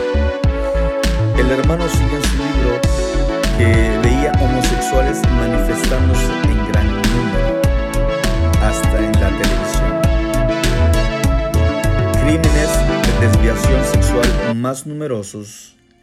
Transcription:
Already playing: B4
0.00 D4 F#4 B4
0.14 D2 C#5
0.44 A1 C#4 E4 A4, kick
0.74 A1 C#4 E4 A4
1.04 A1, snare
1.19 A2
1.34 A1 C#4 E4 A4
1.64 A1, kick
1.78 C#4 E4 A4
1.94 A2, kick
2.24 A1, snare
2.38 C#4 E4 A4
2.54 A1 C#5
2.83 F#1 E3 A3 C#4 E4 F#4 A4, kick, crash
2.98 F#4
3.14 F#1 D4
3.29 E4 F#4 A4
3.44 F#1 F#4 E5, snare
3.59 F#2
3.74 F#1 E4 F#4 A4, kick
3.89 E4 F#4 A4
4.04 F#1 C#4 F#5, kick
4.19 E4
4.33 F#2 E4 F#4 B4, kick
4.49 D4
4.64 F#1 E4 F#5, snare
4.79 F#4
4.93 A1
5.09 E4
5.23 E1 G3 B3 E4 F#4 G4 B4 E5, kick
5.38 G4
5.53 E1 D4
5.68 E4 G4 B4
5.84 E1 F#4, snare
5.99 E2
6.13 E1 E4 G4 B4
6.28 E4 G4 B4
6.44 E1 D4, kick
6.59 E4
6.73 E2 E4 G4 B4, kick
6.89 D4
7.04 E1 E4, snare
7.19 G4
7.34 E1 C#5
7.49 E4
7.63 E1 C#3 A3 C#4 E4 A4 C#5, kick, closed hi-hat
7.79 E4
7.94 E1 C#4, closed hi-hat
8.08 E4 A4 C#5
8.24 E1 F#4 E5, snare, closed hi-hat
8.39 E2
8.53 E1 E4 A4 C#5, kick, closed hi-hat
8.69 E4 A4 C#5
8.83 E1 C#4 E5, kick, closed hi-hat
8.99 E4
9.13 E2 E4 A4 C#5, kick, closed hi-hat
9.29 D4
9.43 E1 E4, snare, closed hi-hat
9.59 F#4
9.74 F#1, closed hi-hat
9.88 E4
10.04 E1 C#4 E4 A4 C#5, kick, closed hi-hat
10.19 E4
10.34 E1 C#4, closed hi-hat
10.48 E4 A4 B4
10.64 E1 F#4, snare, closed hi-hat
10.79 E2
10.94 E1 E4 A4 C#5, closed hi-hat
11.08 E4 A4 E5
11.24 E1 C#4, kick, closed hi-hat, high tom
11.39 E4
11.54 E2 E4 A4 C#5, closed hi-hat, mid tom
11.69 D4
11.84 E1 E4 E5, closed hi-hat, mid tom
11.99 F#4, mid tom
12.14 E1, closed hi-hat, floor tom
12.29 E4, floor tom
12.44 G1 D3 G3 A3 B3 F#4 G4 A4 B4 E5, kick, closed hi-hat, crash
12.58 G4
12.73 G1 D4, closed hi-hat
12.89 E4 G4 A4 B4
13.04 G1 F#4 D5, snare, closed hi-hat
13.19 G2
13.33 G1 E4 G4 A4 B4, kick, closed hi-hat
13.64 G1 D4 G4 A4 B4 D5, kick, closed hi-hat
13.79 E4
13.94 G2, kick, closed hi-hat
14.09 D4
14.24 G1 E4 D5, snare, clap, closed hi-hat
14.39 G4 A4 B4

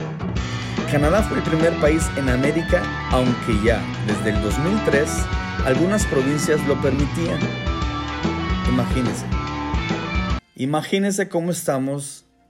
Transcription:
Already playing: F#2 D#3 E4 G4 A#4 C#5
0.19 F#2 C#3 E4 G4 A#4 C#5, mid tom
0.29 floor tom
0.36 B1 B2, kick, crash
0.62 B1 B2, ride
0.77 B1 B2 E5, snare, ride
1.04 E2 E3, kick, ride
1.18 D2 D3 F#5, kick, ride
1.35 E5
1.45 ride
1.60 E2 E3, snare, ride
1.76 F#5
1.86 F#2 F#3, kick, ride
2.01 kick, ride
2.27 A2 A3 E5, kick, ride
2.43 B1 B2, snare, ride
2.58 A5
2.69 D2 D3, kick, ride
2.84 ride
3.00 B5
3.11 A1 A2, kick, ride
3.26 snare, ride
3.52 F#2 F#3, kick, ride
3.67 B1 B2, kick, ride
3.93 B1 B2, ride
4.08 B1 B2 E5, snare, ride
4.35 E2 E3, kick, ride
4.49 D2 D3 F#5, kick, ride
4.66 E5, snare
4.77 ride
4.90 E2 E3, snare, ride
5.08 F#5
5.17 F#2 F#3, kick, ride
5.33 kick, ride
5.59 A2 A3, kick, ride
5.63 E5
5.74 B1 B2, snare, ride
5.91 A5
6.00 D2 D3, kick, ride
6.15 A1 A2, snare
6.31 B5
6.43 high tom
6.57 D2 D3, mid tom
6.71 mid tom
6.83 B1 B2, floor tom
6.92 floor tom
6.99 B1 B2, kick, ride
7.25 B1 B2 D5, ride
7.39 B1 B2, snare, ride
7.66 E2 E3, kick, ride
7.81 D2 D3, kick, ride
8.08 ride
8.13 B4
8.22 E2 E3, snare, ride
8.26 A4
8.40 F#4
8.49 F#2 F#3, kick, ride
8.54 F#4
8.65 kick, ride
8.91 A2 A3, kick, ride
9.05 B1 B2, snare, ride
9.32 D2 D3, kick, ride
9.47 ride
9.74 A1 A2, kick, ride
9.78 A4
9.89 B4, snare, ride
10.05 D5
10.15 F#2 F#3, kick, ride
10.27 B1 B2 D4 F#4 B4 D5, kick, ride
10.32 E5

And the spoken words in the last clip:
Canadá fue el primer país en América, aunque ya desde el 2003 algunas provincias lo permitían. Imagínese. Imagínese cómo estamos